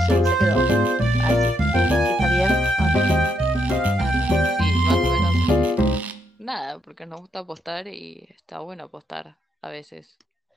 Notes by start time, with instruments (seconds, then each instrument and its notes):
Already playing: fingered electric bass F2
0.09 upright piano F4 G#4 C5, accordion D5, high conga, short guiro
0.25 accordion C5, short guiro
0.40 fingered electric bass G#2, high conga, low conga, long guiro
0.54 fingered electric bass C2, upright piano F4 G#4 C5, accordion C5, high conga
0.69 fingered electric bass G#2, upright piano F4 G#4 D5, high conga, low conga, short guiro
0.85 short guiro
0.99 fingered electric bass A#1, accordion D5, high conga, low conga, long guiro
1.15 high conga
1.29 upright piano F4 A#4 D5, high conga, short guiro
1.43 short guiro
1.59 fingered electric bass D2, accordion F5, high conga, low conga, long guiro
1.74 fingered electric bass F2, upright piano F4 A#4 C5, accordion G5, high conga
1.89 fingered electric bass D2, upright piano F4 A#4 D5, accordion G#5, high conga, short guiro
2.05 short guiro
2.19 fingered electric bass C2, accordion G5, high conga, low conga, long guiro
2.49 upright piano G4 C5 D#5, high conga, short guiro
2.64 short guiro
2.79 fingered electric bass D#2, high conga, low conga, long guiro
2.94 fingered electric bass G2, upright piano G4 C5 D#5, accordion G5, high conga
3.09 fingered electric bass D#2, upright piano G4 C5 D#5, high conga, low conga, short guiro
3.24 short guiro
3.38 fingered electric bass C2, accordion D#5, high conga, long guiro
3.54 accordion G5, high conga
3.70 upright piano G4 C5 D#5, accordion F5, high conga, short guiro
3.84 fingered electric bass G2, short guiro
3.98 fingered electric bass C2, accordion G5, high conga, low conga, long guiro
4.14 high conga
4.28 fingered electric bass D#2, upright piano G4 C5 D5, accordion G5, high conga, low conga, short guiro
4.44 short guiro
4.59 fingered electric bass F2, accordion C6, high conga, low conga, long guiro
4.75 high conga
4.89 upright piano F4 G#4 C5, high conga, short guiro
5.03 fingered electric bass C2, short guiro
5.18 fingered electric bass F2, high conga, low conga, long guiro
5.34 high conga
5.48 fingered electric bass D2, upright piano F4 G#4 D5, high conga, low conga, short guiro
5.63 short guiro
5.77 fingered electric bass C2, upright piano D#4 G4 C5, low conga, long guiro